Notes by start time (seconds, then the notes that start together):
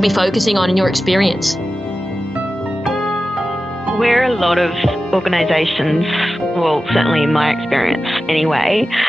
Already playing: C2 G2 D3 E3 G3 C4 G4 C5 D5 E5
0.06 G2
0.32 C3
0.58 G2
0.83 C2 E5
1.09 G2
1.34 E3
1.59 G2
1.85 G3
2.10 G2
2.35 C3 E5
2.61 G2
2.66 A#5
2.86 F1 F2 F3 F4 G#4 C5 G#5
3.37 G4 F5 G5
3.87 F3 G#3 G#4 G#5 C6
4.38 F4 F5
4.87 D4 G4 G#4 D5
5.32 G4
5.39 D#4 G#4 D#5
5.88 F3 G#3
6.40 F4 A#4 C5 F5
6.89 A#1 A#2 A#3 C4 A#4
7.40 F5
7.89 F3 A#3 C4